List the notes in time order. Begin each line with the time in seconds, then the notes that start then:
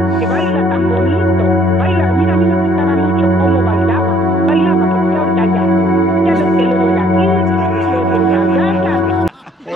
Already playing: F#2 F#3 E4 F#4 A4 C#5 F#5